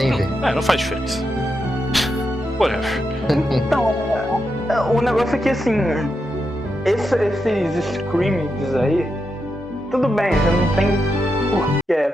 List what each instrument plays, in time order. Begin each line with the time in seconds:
0.03 grand piano C2, double bass section C2, cello section C3, bassoon E4, violin section A4 E6, french horn section A4 C5, viola section E5, oboe E5
0.29 grand piano A3
0.56 grand piano A4
0.83 grand piano E4
1.09 grand piano A3
1.23 bassoon G4, oboe G5, viola section G5, violin section G6
1.36 grand piano C3
1.63 grand piano C2, bassoon F#4, violin section A4 F#6, oboe F#5, viola section F#5
1.89 grand piano A3
2.16 grand piano A4
2.43 bassoon E4, grand piano E4, french horn section A4 C5, violin section C5 E6, viola section E5, oboe E5
2.70 grand piano A3
2.96 grand piano C3
3.21 grand piano C#2, double bass section C#2, cello section C#3, bassoon C#4, french horn section G4 A4, violin section A4 C#6, viola section C#5, oboe C#5
3.49 grand piano A3
3.76 grand piano G4
4.03 grand piano E4
4.32 grand piano A3
4.46 bassoon B3, oboe B4, viola section B4, violin section B5
4.59 grand piano C#3
4.87 grand piano D2, double bass section D2, cello section D3, bassoon A3, french horn section G4 B4, oboe A4, viola section A4, violin section B4 A5
5.10 bassoon G3, oboe G4, viola section G4, violin section G5
5.16 grand piano B3
5.45 grand piano D4 G4
5.74 grand piano D2, double bass section D2, cello section D3, bassoon F#3, oboe F#4, viola section F#4, french horn section F#4 C5, violin section C5 F#5
5.97 bassoon A3, oboe A4, viola section A4, violin section A5
6.04 grand piano C4
6.33 grand piano D4 F#4
6.64 double bass section G1, grand piano G2, cello section G2, bassoon G3, oboe G4, french horn section G4 B4, viola section G4, violin section B4 G5
6.97 grand piano B3
7.28 grand piano G4
7.58 grand piano D4, flute G5
7.90 grand piano B3
8.07 flute B5
8.21 grand piano D3
8.51 grand piano B3, flute G5
8.81 grand piano D3
8.98 flute A5
9.11 grand piano G4
9.41 grand piano D4, flute B5
9.70 grand piano B3
9.88 flute C6
10.02 grand piano D3
10.31 double bass section G1, grand piano G2, timpani G2, bassoon D3, violin section G3 G4 B5, french horn section D4 G4, viola section B4, trumpet B4, oboe D5, flute B5, concert bass drum, crash
10.52 violin section B3
10.59 grand piano B3
10.72 violin section D4 G5, viola section G4, trumpet G4, flute G5
10.87 grand piano G4
10.92 violin section B3
11.13 violin section G3 A5, grand piano D4, viola section A4, trumpet A4, flute A5
11.33 violin section B3
11.41 grand piano B3
11.52 violin section D4, viola section B4, flute B5
11.56 trumpet B4, violin section B5
11.67 grand piano D3
11.73 violin section B3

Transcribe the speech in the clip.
Denver. Não, é, não faz diferença. Whatever. Então, é, o negócio é que assim. Esse, esses scrimmages aí, tudo bem, você não tem porquê,